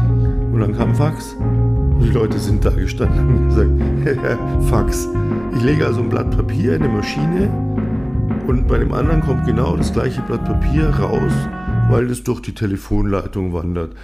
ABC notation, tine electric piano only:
X:1
M:4/4
L:1/16
Q:"Swing 16ths" 1/4=80
K:Ebdor
V:1 name="Tine electric piano"
[CDA]6- [CDA] [CDA]8- [CDA] | [CEF]6- [CEF] [CEF]8- [CEF] | [B,CG]6- [B,CG] [B,CG]6- [B,CG] [B,CB]2 | [G,Ef]6- [G,Ef] [G,Ef]8- [G,Ef] |]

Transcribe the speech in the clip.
Und dann kam Fax. Und die Leute sind da gestanden und haben gesagt, Fax. Ich lege also ein Blatt Papier in eine Maschine und bei dem anderen kommt genau das gleiche Blatt Papier raus, weil es durch die Telefonleitung wandert.